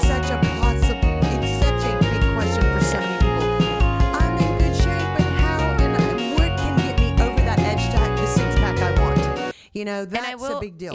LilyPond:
<<
  \new Staff \with { instrumentName = "Clean electric guitar" } { \time 4/4 \key ais \phrygian \tempo 4 = 151 <fis' ais'>8 <gis' b'>8 <fis' ais'>8 <ais' cis''>8 <fis' ais'>8 <dis' fis'>8 <dis' gis'>8 <fis' ais'>8 | <eis' ais'>8 <gis' b'>8 <eis' ais'>8 <ais' cis''>8 <eis' ais'>8 <dis' fis'>8 <eis' gis'>8 <fis' ais'>8 | <eis' ais'>8 <gis' b'>8 <eis' ais'>8 <ais' cis''>8 <eis' gis'>8 <fis' ais'>8 <eis' gis'>8 <cis' eis'>8 | <fis' ais'>8 <gis' b'>8 <fis' ais'>8 <ais' cis''>8 <fis' ais'>8 <dis' fis'>8 <eis' gis'>8 <fis' ais'>8 |
<fis' ais'>8 <gis' b'>8 <fis' ais'>8 <ais' cis''>8 <fis' ais'>8 <dis' fis'>8 <eis' gis'>8 <fis' ais'>8 | <fis' b'>8 <ais' cis''>8 <fis' b'>8 <b' d''>8 <fis' b'>8 <d' fis'>8 <d' gis'>8 <fis' ais'>8 | }
  \new Staff \with { instrumentName = "Trumpet" } { \time 4/4 \key ais \phrygian fis'4. r2 r8 | gis'4 ais'4 ais'2 | gis'4. eis'2 r8 | fis'4 fis'4 ais'8 gis'4 r8 |
fis'4. r2 r8 | gis'4 ais'4 ais'8 gis'4 fis'8 | }
  \new Staff \with { instrumentName = "Twelve-string acoustic guitar" } { \time 4/4 \key ais \phrygian <dis ais cis' fis'>8 <dis ais cis' fis'>8. <ais cis' fis'>8. <dis ais cis' fis'>8 <dis ais cis' fis'>8 <dis ais cis' fis'>4 | <ais, eis gis cis' eis'>8 <eis gis cis' eis'>8. <gis cis' eis'>8. <eis gis cis' eis'>8 <eis gis cis' eis'>8 <ais, eis gis cis' eis'>4 | <ais, eis gis cis' eis'>8 <eis gis cis' eis'>8. <gis cis' eis'>8. <eis gis cis' eis'>8 <eis gis cis' eis'>8 <ais, eis gis cis' eis'>4 | <fis ais cis' eis'>8 <fis ais cis' eis'>8. <ais cis' eis'>8. <fis ais cis' eis'>8 <fis ais cis' eis'>8 <fis ais cis' eis'>4 |
<fis ais cis' eis'>8 <fis ais cis' eis'>8. <ais cis' eis'>8. <fis ais cis' eis'>8 <fis ais cis' eis'>8 <fis ais cis' eis'>4 | <b, fis b d' fis' cis''>8 <b d' fis' cis''>8. <b d' fis' cis''>8. <b d' fis' cis''>8 <b d' fis' cis''>8 <b, fis b d' fis' cis''>4 | }
  \new Staff \with { instrumentName = "Picked electric bass" } { \clef bass \time 4/4 \key ais \phrygian dis,4. cis,8. r16 dis,8 cis,8 gis,,8 | ais,,4 gis,,8 gis,,8 eis,8 cis,4 r8 | ais,,4. gis,,8. r16 ais,,8 gis,,8 eis,,8 | fis,,4 eis,,8 eis,,8 cis,8 ais,,4 r8 |
fis,,4. eis,,8. r16 fis,,8 eis,,8 ais,,8 | b,,4 ais,,8 ais,,8 fis,,8 cis,4 r8 | }
  \new DrumStaff \with { instrumentName = "Drums" } \drummode { \time 4/4 <hh bd>8 hh8 <hh sn>8 <hh bd>8 <hh bd>8 <hh bd>8 <hh sn>8 hho8 | <hh bd>8 hh8 <hh sn>8 <hh bd>8 hh8 <hh bd>8 <hh sn>8 hho8 | <hh bd>8 hh8 <hh sn>8 <hh bd>8 <hh bd>8 <hh bd>8 <hh sn>8 <hho bd>8 | <hh bd>8 hh8 <hh sn>8 <hh bd>8 hh8 <hh bd>8 <hh sn>8 hho8 |
<hh bd>8 hh8 <hh sn>8 <hh bd>8 <hh bd>8 <hh bd>8 <hh sn>8 hho8 | <hh bd>8 hh8 <hh sn>8 <hh bd>8 hh8 <hh bd>8 <hh sn>8 hho8 | }
>>